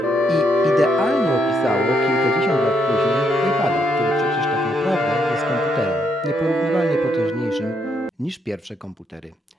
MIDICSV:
0, 0, Header, 1, 5, 480
1, 0, Start_track
1, 0, Tempo, 819672
1, 17, Time_signature, 6, 3, 24, 8
1, 2897, Tempo, 869565
1, 3857, Tempo, 931677
1, 4581, End_track
2, 0, Start_track
2, 0, Title_t, "Clarinet"
2, 0, Program_c, 0, 71
2, 15, Note_on_c, 0, 74, 123
2, 496, Note_on_c, 0, 76, 124
2, 505, Note_off_c, 0, 74, 0
2, 980, Note_on_c, 0, 77, 123
2, 988, Note_off_c, 0, 76, 0
2, 1459, Note_on_c, 0, 76, 120
2, 1468, Note_off_c, 0, 77, 0
2, 1926, Note_off_c, 0, 76, 0
2, 1930, Note_on_c, 0, 77, 113
2, 2410, Note_on_c, 0, 79, 117
2, 2419, Note_off_c, 0, 77, 0
2, 2737, Note_off_c, 0, 79, 0
2, 2899, Note_on_c, 0, 77, 109
2, 3138, Note_on_c, 0, 76, 97
2, 3147, Note_off_c, 0, 77, 0
2, 3619, Note_on_c, 0, 74, 97
2, 3627, Note_off_c, 0, 76, 0
2, 3737, Note_on_c, 0, 76, 84
2, 3745, Note_off_c, 0, 74, 0
2, 3859, Note_on_c, 0, 74, 89
2, 3867, Note_off_c, 0, 76, 0
2, 3975, Note_on_c, 0, 72, 84
2, 3983, Note_off_c, 0, 74, 0
2, 4090, Note_on_c, 0, 71, 81
2, 4097, Note_off_c, 0, 72, 0
2, 4331, Note_off_c, 0, 71, 0
2, 4334, Note_on_c, 0, 69, 85
2, 4581, Note_off_c, 0, 69, 0
2, 4581, End_track
3, 0, Start_track
3, 0, Title_t, "Clarinet"
3, 0, Program_c, 1, 71
3, 16, Note_on_c, 1, 67, 109
3, 734, Note_on_c, 1, 64, 89
3, 743, Note_off_c, 1, 67, 0
3, 977, Note_on_c, 1, 69, 84
3, 985, Note_off_c, 1, 64, 0
3, 1214, Note_on_c, 1, 67, 82
3, 1223, Note_off_c, 1, 69, 0
3, 1452, Note_off_c, 1, 67, 0
3, 1456, Note_on_c, 1, 69, 103
3, 2153, Note_off_c, 1, 69, 0
3, 2166, Note_on_c, 1, 69, 89
3, 2724, Note_off_c, 1, 69, 0
3, 2891, Note_on_c, 1, 70, 103
3, 3612, Note_on_c, 1, 71, 88
3, 3620, Note_off_c, 1, 70, 0
3, 4335, Note_on_c, 1, 72, 79
3, 4343, Note_off_c, 1, 71, 0
3, 4581, Note_off_c, 1, 72, 0
3, 4581, End_track
4, 0, Start_track
4, 0, Title_t, "Clarinet"
4, 0, Program_c, 2, 71
4, 16, Note_on_c, 2, 65, 81
4, 141, Note_on_c, 2, 67, 71
4, 150, Note_off_c, 2, 65, 0
4, 258, Note_on_c, 2, 65, 73
4, 267, Note_off_c, 2, 67, 0
4, 372, Note_on_c, 2, 67, 70
4, 381, Note_off_c, 2, 65, 0
4, 487, Note_off_c, 2, 67, 0
4, 491, Note_on_c, 2, 65, 74
4, 611, Note_on_c, 2, 67, 67
4, 620, Note_off_c, 2, 65, 0
4, 731, Note_off_c, 2, 67, 0
4, 734, Note_on_c, 2, 64, 72
4, 857, Note_on_c, 2, 67, 67
4, 866, Note_off_c, 2, 64, 0
4, 975, Note_on_c, 2, 64, 65
4, 984, Note_off_c, 2, 67, 0
4, 1099, Note_on_c, 2, 67, 68
4, 1108, Note_off_c, 2, 64, 0
4, 1210, Note_off_c, 2, 67, 0
4, 1214, Note_on_c, 2, 64, 71
4, 1333, Note_on_c, 2, 67, 64
4, 1341, Note_off_c, 2, 64, 0
4, 1448, Note_off_c, 2, 67, 0
4, 1451, Note_on_c, 2, 67, 80
4, 1566, Note_on_c, 2, 69, 70
4, 1575, Note_off_c, 2, 67, 0
4, 1683, Note_on_c, 2, 67, 70
4, 1692, Note_off_c, 2, 69, 0
4, 1807, Note_on_c, 2, 69, 67
4, 1816, Note_off_c, 2, 67, 0
4, 1917, Note_off_c, 2, 69, 0
4, 1921, Note_on_c, 2, 67, 70
4, 2046, Note_on_c, 2, 69, 66
4, 2055, Note_off_c, 2, 67, 0
4, 2154, Note_off_c, 2, 69, 0
4, 2158, Note_on_c, 2, 65, 67
4, 2279, Note_on_c, 2, 69, 63
4, 2288, Note_off_c, 2, 65, 0
4, 2397, Note_on_c, 2, 65, 66
4, 2406, Note_off_c, 2, 69, 0
4, 2521, Note_on_c, 2, 69, 66
4, 2530, Note_off_c, 2, 65, 0
4, 2643, Note_off_c, 2, 69, 0
4, 2647, Note_on_c, 2, 65, 68
4, 2769, Note_on_c, 2, 69, 64
4, 2777, Note_off_c, 2, 65, 0
4, 2886, Note_off_c, 2, 69, 0
4, 2890, Note_on_c, 2, 74, 72
4, 3010, Note_on_c, 2, 70, 63
4, 3018, Note_off_c, 2, 74, 0
4, 3127, Note_on_c, 2, 74, 62
4, 3136, Note_off_c, 2, 70, 0
4, 3248, Note_on_c, 2, 70, 57
4, 3257, Note_off_c, 2, 74, 0
4, 3364, Note_off_c, 2, 70, 0
4, 3367, Note_on_c, 2, 74, 66
4, 3489, Note_on_c, 2, 70, 57
4, 3497, Note_off_c, 2, 74, 0
4, 3606, Note_off_c, 2, 70, 0
4, 3609, Note_on_c, 2, 64, 60
4, 3735, Note_on_c, 2, 62, 60
4, 3743, Note_off_c, 2, 64, 0
4, 3850, Note_on_c, 2, 64, 53
4, 3858, Note_off_c, 2, 62, 0
4, 3967, Note_on_c, 2, 62, 52
4, 3975, Note_off_c, 2, 64, 0
4, 4081, Note_off_c, 2, 62, 0
4, 4084, Note_on_c, 2, 64, 55
4, 4205, Note_on_c, 2, 62, 52
4, 4212, Note_off_c, 2, 64, 0
4, 4324, Note_off_c, 2, 62, 0
4, 4327, Note_on_c, 2, 57, 61
4, 4451, Note_on_c, 2, 60, 56
4, 4459, Note_off_c, 2, 57, 0
4, 4581, Note_off_c, 2, 60, 0
4, 4581, End_track
5, 0, Start_track
5, 0, Title_t, "Baritone saxophone"
5, 0, Program_c, 3, 67
5, 13, Note_on_c, 3, 47, 83
5, 733, Note_on_c, 3, 48, 98
5, 742, Note_off_c, 3, 47, 0
5, 1447, Note_off_c, 3, 48, 0
5, 1451, Note_on_c, 3, 49, 91
5, 2162, Note_on_c, 3, 50, 84
5, 2171, Note_off_c, 3, 49, 0
5, 3522, Note_off_c, 3, 50, 0
5, 3616, Note_on_c, 3, 52, 78
5, 4164, Note_off_c, 3, 52, 0
5, 4335, Note_on_c, 3, 45, 68
5, 4581, Note_off_c, 3, 45, 0
5, 4581, End_track
0, 0, End_of_file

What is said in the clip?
I idealnie opisało kilkadziesiąt lat później iPada, który przecież tak naprawdę jest komputerem nieporównywalnie potężniejszym niż pierwsze komputery